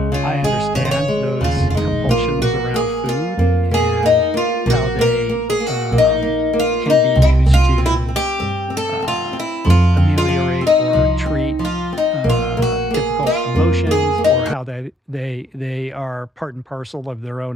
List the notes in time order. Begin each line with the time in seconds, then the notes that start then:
Already playing: C#2 C#3 G#3
0.12 C#3 F4
0.43 G#1 G#3 G#4
0.75 G#1 C#3 C#5
0.85 C5
0.91 C#5
1.08 G#3
1.40 D#2 C#3
1.44 F4
1.57 F1
1.70 G#1 F4
1.74 G#3 D#4
1.90 A#1
2.06 A#1 A#3
2.11 F4
2.39 A#1 A#3 F#4
2.74 A#3 G#4
3.06 A#3 F4
3.38 F2 A#3
3.71 A#3 G#4
4.03 A#3 D#4
4.34 A#3 F4
4.66 A#1 A#3
4.70 F#4
4.97 A#1 A#3 A#4
5.29 A#3
5.50 G#4
5.60 A#3
5.67 F#4
5.92 A#1 A#3
5.98 D#4
6.22 A#3
6.53 A#3
6.59 F4
6.86 A#3
6.90 D#4
7.15 C2 C4
7.22 E4
7.46 C2 C4
7.54 F4
7.78 C4
7.86 E4
8.09 C4
8.16 G4
8.40 G2 C4
8.70 C4
8.77 A4
9.02 C4
9.08 F4
9.33 C4
9.40 E4
9.65 F2 F3
9.70 F4
9.97 F2 C4
10.18 F4
10.29 F3
10.61 C4
10.67 D#4
10.93 C2 F3
11.26 C4
11.59 F3
11.65 F4
11.93 C4
11.98 D#4
12.24 A#1 A#3
12.29 F4
12.57 A#1 A#3
12.62 F#4
12.91 A#3 G#4
13.23 A#3 F4
13.55 F2 A#3
13.87 A#3
13.91 G#4
14.18 A#3
14.24 D#4
14.46 F#4
14.50 A#3